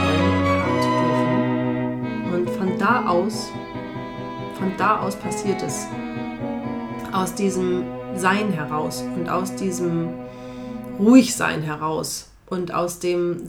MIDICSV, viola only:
0, 0, Header, 1, 2, 480
1, 0, Start_track
1, 0, Key_signature, 5, "major"
1, 0, Tempo, 453858
1, 682, Time_signature, 6, 3, 24, 8
1, 2130, Tempo, 428571
1, 5490, Tempo, 451467
1, 6450, Tempo, 487013
1, 7410, Tempo, 504626
1, 13484, End_track
2, 0, Start_track
2, 0, Title_t, "Viola"
2, 0, Program_c, 0, 41
2, 0, Note_on_c, 0, 61, 87
2, 667, Note_off_c, 0, 61, 0
2, 673, Note_on_c, 0, 63, 78
2, 1882, Note_off_c, 0, 63, 0
2, 2139, Note_on_c, 0, 57, 45
2, 2376, Note_off_c, 0, 57, 0
2, 2389, Note_on_c, 0, 57, 41
2, 2622, Note_off_c, 0, 57, 0
2, 2630, Note_on_c, 0, 57, 39
2, 2863, Note_off_c, 0, 57, 0
2, 2871, Note_on_c, 0, 57, 44
2, 3103, Note_off_c, 0, 57, 0
2, 3119, Note_on_c, 0, 57, 39
2, 3347, Note_off_c, 0, 57, 0
2, 3364, Note_on_c, 0, 57, 41
2, 3589, Note_off_c, 0, 57, 0
2, 3597, Note_on_c, 0, 55, 41
2, 3823, Note_off_c, 0, 55, 0
2, 3829, Note_on_c, 0, 55, 37
2, 4056, Note_off_c, 0, 55, 0
2, 4063, Note_on_c, 0, 55, 42
2, 4292, Note_off_c, 0, 55, 0
2, 4300, Note_on_c, 0, 55, 44
2, 4529, Note_off_c, 0, 55, 0
2, 4543, Note_on_c, 0, 55, 38
2, 4769, Note_off_c, 0, 55, 0
2, 4777, Note_on_c, 0, 55, 42
2, 5006, Note_off_c, 0, 55, 0
2, 5011, Note_on_c, 0, 56, 41
2, 5243, Note_off_c, 0, 56, 0
2, 5250, Note_on_c, 0, 56, 40
2, 5481, Note_off_c, 0, 56, 0
2, 5488, Note_on_c, 0, 56, 44
2, 5719, Note_off_c, 0, 56, 0
2, 5731, Note_on_c, 0, 56, 49
2, 5962, Note_off_c, 0, 56, 0
2, 5970, Note_on_c, 0, 56, 41
2, 6203, Note_off_c, 0, 56, 0
2, 6210, Note_on_c, 0, 56, 44
2, 6441, Note_off_c, 0, 56, 0
2, 6447, Note_on_c, 0, 58, 46
2, 6675, Note_off_c, 0, 58, 0
2, 6679, Note_on_c, 0, 58, 39
2, 6905, Note_off_c, 0, 58, 0
2, 6911, Note_on_c, 0, 58, 41
2, 7153, Note_off_c, 0, 58, 0
2, 7162, Note_on_c, 0, 58, 46
2, 7404, Note_off_c, 0, 58, 0
2, 7412, Note_on_c, 0, 58, 37
2, 7648, Note_off_c, 0, 58, 0
2, 7654, Note_on_c, 0, 58, 37
2, 7893, Note_off_c, 0, 58, 0
2, 7903, Note_on_c, 0, 59, 36
2, 11488, Note_off_c, 0, 59, 0
2, 13484, End_track
0, 0, End_of_file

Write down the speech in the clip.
wollen und haben zu dürfen. Und von da aus, von da aus passiert es. Aus diesem Sein heraus und aus diesem Ruhigsein heraus und aus dem